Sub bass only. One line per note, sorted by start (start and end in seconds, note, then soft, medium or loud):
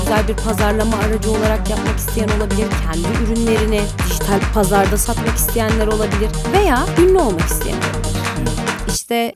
0.28 0.37 G1 medium
0.38 0.49 G1 loud
0.70 0.80 G1 medium
0.80 0.91 G1 loud
1.13 1.22 G1 medium
1.23 1.34 G1 loud
1.55 1.65 G1 medium
1.65 1.76 G1 loud
1.98 2.07 G1 medium
2.08 2.19 G1 loud
2.40 2.50 G1 medium
2.50 2.61 G1 loud
2.83 2.92 D#1 medium
2.93 3.04 D#1 loud
3.25 3.35 D#1 medium
3.35 3.46 D#1 loud
3.68 3.78 D#1 medium
3.78 3.89 D#1 loud
4.11 4.20 D#1 medium
4.21 4.32 D#1 loud
4.53 4.63 D#1 medium
4.63 4.74 D#1 loud
4.96 5.05 D#1 medium
5.06 5.17 D#1 loud
5.38 5.48 D#1 medium
5.48 5.59 D#1 loud
5.81 5.90 D#1 medium
5.91 6.02 D#1 medium
6.24 6.33 D#1 medium
6.34 6.44 D#1 loud
6.66 6.75 D#1 medium
6.76 6.87 D#1 loud
7.08 7.18 D#1 medium
7.19 7.30 D#1 loud
7.51 7.61 D#1 medium
7.61 7.72 D#1 loud
7.94 8.03 D#1 medium
8.04 8.15 D#1 loud
8.36 8.46 D#1 medium
8.46 8.57 D#1 loud
8.79 8.88 D#1 medium
8.89 8.98 D#1 loud